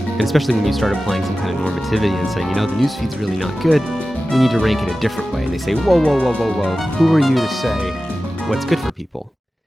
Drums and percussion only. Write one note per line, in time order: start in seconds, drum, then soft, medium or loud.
0.06 high conga medium
0.06 low agogo loud
0.06 short guiro medium
0.06 claves medium
0.06 maracas soft
0.20 cowbell loud
0.20 high conga soft
0.20 long guiro medium
0.20 maracas medium
0.36 high conga soft
0.36 low agogo medium
0.50 cowbell medium
0.50 high conga medium
0.50 high timbale loud
0.50 low agogo loud
0.50 short guiro medium
0.50 claves medium
0.50 maracas medium
0.64 cowbell medium
0.64 high conga soft
0.64 high timbale medium
0.64 short guiro medium
0.64 maracas soft
0.79 cowbell loud
0.79 high conga soft
0.79 high timbale loud
0.79 low agogo medium
0.79 long guiro medium
0.79 maracas medium
0.94 high conga soft
0.94 low agogo loud
0.94 claves medium
0.94 maracas medium
1.08 cowbell medium
1.08 high conga medium
1.08 short guiro medium
1.08 maracas medium
1.22 cowbell medium
1.22 high conga medium
1.22 low timbale loud
1.22 low agogo medium
1.22 short guiro medium
1.22 maracas soft
1.37 high bongo medium
1.37 high conga soft
1.37 high timbale medium
1.37 long guiro medium
1.37 claves medium
1.37 maracas medium
1.52 high conga soft
1.52 high timbale medium
1.66 high bongo medium
1.66 high conga medium
1.66 low timbale medium
1.66 short guiro medium
1.66 maracas medium
1.81 high bongo soft
1.81 high conga soft
1.81 high timbale medium
1.81 short guiro medium
1.81 maracas soft
1.95 high bongo medium
1.95 high conga soft
1.95 low conga medium
1.95 high timbale medium
1.95 long guiro medium
1.95 claves medium
1.95 maracas medium
2.10 high bongo soft
2.10 high conga soft
2.10 low conga medium
2.24 high bongo soft
2.24 low bongo medium
2.24 high conga medium
2.24 high timbale medium
2.24 low timbale medium
2.24 short guiro medium
2.24 maracas medium
2.39 high bongo soft
2.39 high conga medium
2.39 high timbale medium
2.39 short guiro medium
2.39 claves medium
2.39 maracas soft
2.54 high bongo medium
2.54 high conga soft
2.54 long guiro medium
2.54 maracas medium
2.69 high conga soft
2.69 high timbale medium
2.69 maracas medium
2.83 high bongo medium
2.83 high conga medium
2.83 high timbale medium
2.83 low timbale medium
2.83 short guiro medium
2.83 claves medium
2.83 maracas medium
2.97 high bongo soft
2.97 short guiro medium
2.97 maracas soft
3.12 high bongo medium
3.12 high conga soft
3.12 high timbale medium
3.12 long guiro medium
3.12 maracas medium
3.27 high bongo soft
3.27 high conga soft
3.27 high timbale medium
3.27 claves medium
3.27 maracas medium
3.42 high bongo soft
3.42 low bongo medium
3.42 high conga medium
3.42 low timbale medium
3.42 short guiro medium
3.42 maracas medium
3.56 high bongo soft
3.56 high conga medium
3.56 high timbale medium
3.56 short guiro medium
3.56 maracas soft
3.70 high bongo medium
3.70 high conga soft
3.70 high timbale medium
3.70 long guiro medium
3.70 claves medium
3.70 maracas medium
3.86 high conga soft
3.86 high timbale medium
3.86 maracas medium
4.00 high bongo medium
4.00 high conga medium
4.00 low timbale medium
4.00 short guiro medium
4.00 maracas medium
4.14 high bongo soft
4.14 high conga soft
4.14 high timbale medium
4.14 short guiro medium
4.14 maracas soft
4.29 high bongo medium
4.29 high conga soft
4.29 low conga medium
4.29 high timbale medium
4.29 long guiro medium
4.29 claves medium
4.29 maracas medium
4.43 high bongo soft
4.43 high conga soft
4.58 high bongo soft
4.58 low bongo medium
4.58 high conga medium
4.58 high timbale medium
4.58 low timbale medium
4.58 short guiro medium
4.58 maracas medium
4.73 high bongo soft
4.73 high conga medium
4.73 high timbale medium
4.73 short guiro medium
4.73 claves medium
4.73 maracas soft
4.88 high bongo medium
4.88 high conga soft
4.88 long guiro medium
4.88 maracas medium
5.03 high conga soft
5.03 high timbale medium
5.03 maracas medium
5.17 high bongo medium
5.17 high conga medium
5.17 high timbale medium
5.17 low timbale medium
5.17 short guiro medium
5.17 claves medium
5.17 maracas medium
5.31 high bongo soft
5.31 short guiro medium
5.31 maracas soft
5.46 high bongo medium
5.46 high conga soft
5.46 high timbale medium
5.46 long guiro medium
5.46 maracas medium
5.61 high bongo soft
5.61 high conga soft
5.61 high timbale medium
5.61 claves medium
5.61 maracas medium
5.75 high bongo soft
5.75 low bongo medium
5.75 high conga medium
5.75 low timbale medium
5.75 short guiro medium
5.75 maracas medium
5.90 high bongo soft
5.90 high conga medium
5.90 high timbale medium
5.90 short guiro medium
5.90 maracas soft
6.04 high bongo medium
6.04 high conga soft
6.04 high timbale medium
6.04 long guiro medium
6.04 claves medium
6.04 maracas medium
6.19 high conga soft
6.19 high timbale medium
6.19 maracas medium
6.34 high bongo medium
6.34 high conga medium
6.34 low timbale medium
6.34 short guiro medium
6.34 maracas medium
6.48 high bongo soft
6.48 high conga soft
6.48 high timbale medium
6.48 short guiro medium
6.48 maracas soft
6.63 high bongo medium
6.63 high conga soft
6.63 low conga medium
6.63 high timbale medium
6.63 long guiro medium
6.63 claves medium
6.63 maracas medium
6.78 high bongo soft
6.78 high conga soft
6.78 low conga medium
6.78 maracas medium
6.92 high bongo soft
6.92 low bongo medium
6.92 high conga medium
6.92 high timbale medium
6.92 low timbale medium
6.92 short guiro medium
6.92 maracas medium
7.07 high bongo soft
7.07 high conga medium
7.07 high timbale medium
7.07 short guiro medium
7.07 claves medium
7.07 maracas soft
7.22 high bongo medium
7.22 high conga soft
7.22 long guiro medium
7.22 maracas medium
7.36 high conga soft
7.36 high timbale medium
7.51 high bongo medium
7.51 high conga medium
7.51 high timbale medium
7.51 low timbale medium
7.51 short guiro medium
7.51 claves medium
7.51 maracas medium
7.65 high bongo soft
7.65 high conga soft
7.65 short guiro medium
7.65 maracas soft
7.80 high bongo medium
7.80 high conga soft
7.80 high timbale medium
7.80 long guiro medium
7.80 maracas medium
7.94 high bongo soft
7.94 high conga soft
7.94 high timbale medium
7.94 claves medium
8.09 high bongo soft
8.09 low bongo medium
8.09 high conga medium
8.09 low timbale medium
8.09 short guiro medium
8.09 maracas medium
8.23 high bongo soft
8.23 high conga medium
8.23 high timbale medium
8.23 short guiro medium
8.23 maracas soft
8.38 high bongo medium
8.38 high conga soft
8.38 high timbale medium
8.38 long guiro medium
8.38 claves medium
8.38 maracas medium
8.53 high conga soft
8.53 high timbale medium
8.53 maracas medium
8.67 high bongo medium
8.67 high conga medium
8.67 low timbale medium
8.67 short guiro medium
8.67 maracas medium
8.81 high bongo soft
8.81 high conga soft
8.81 high timbale medium
8.81 short guiro medium
8.81 maracas soft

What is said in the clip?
and especially when you start applying some kind of normativity and saying, you know, the news feed's really not good. We need to rank it a different way. And they say, whoa, whoa, whoa, whoa, whoa. Who are you to say what's good for people?